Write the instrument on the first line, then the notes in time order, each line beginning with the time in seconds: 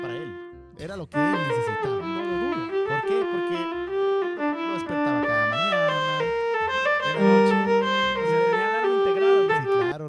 viola
Already playing: F4
1.14 D4
1.33 C5
1.50 A#4
1.67 A4
1.85 G4
2.02 E4
2.19 F4
2.52 E4
2.72 G4
2.88 A4
3.06 G4
3.22 F4
3.55 E4
3.72 F4
3.90 G4
4.22 F4
4.40 D4
4.55 E4
4.89 D4
5.23 D5
5.55 E5
5.72 D5
5.89 C5
6.20 A#4
6.54 A4
6.70 C5
6.85 D5
7.02 C5
7.17 G3 A#4
7.51 A4
7.67 A#4
7.84 C5
8.18 A#4
8.52 A4
8.85 G4
9.17 G4
9.49 A4
9.66 G4
9.82 F4